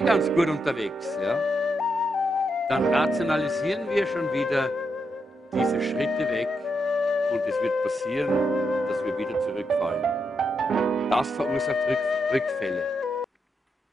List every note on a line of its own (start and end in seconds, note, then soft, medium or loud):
0.00 2.74 G3 medium
0.00 2.75 C4 medium
0.00 2.76 D4 medium
0.06 2.77 D#4 medium
0.06 2.78 A#4 medium
1.04 1.12 C#5 medium
1.11 1.81 D5 loud
1.80 2.15 A#5 loud
2.14 2.50 G5 medium
2.49 2.82 F5 loud
2.76 5.50 G3 medium
2.76 5.52 A#3 medium
2.76 5.51 C4 medium
2.81 5.53 D#4 medium
2.81 5.54 A#4 medium
2.81 3.19 D#5 medium
3.17 3.85 D5 loud
3.86 5.19 C5 medium
5.53 8.26 G3 medium
5.53 8.28 A#3 medium
5.53 8.27 C4 medium
5.58 8.29 D#4 medium
5.58 8.30 A#4 medium
5.58 5.67 G5 medium
5.94 6.57 D#5 loud
6.62 7.52 D5 loud
7.51 7.99 C5 medium
8.00 10.02 C5 medium
8.28 10.67 G3 medium
8.28 10.68 C4 medium
8.28 10.69 D4 medium
8.33 10.70 D#4 medium
8.33 9.32 C5 medium
9.34 9.67 C5 medium
9.70 9.88 D5 medium
9.90 10.03 D#5 medium
10.03 10.36 F5 medium
10.39 10.57 G5 medium
10.59 10.72 A5 medium
10.70 13.24 G#3 medium
10.70 13.24 B3 medium
10.70 13.24 D#4 medium
10.70 11.06 A#5 medium
10.75 13.24 F#4 medium
10.75 13.24 B4 medium
11.11 11.17 F#5 loud
11.39 11.46 D5 medium
11.45 12.50 D#5 loud
12.48 13.04 C#5 medium
13.03 13.24 B4 medium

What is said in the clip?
ganz gut unterwegs, ja, dann rationalisieren wir schon wieder diese Schritte weg und es wird passieren, dass wir wieder zurückfallen. Das verursacht Rück, Rückfälle,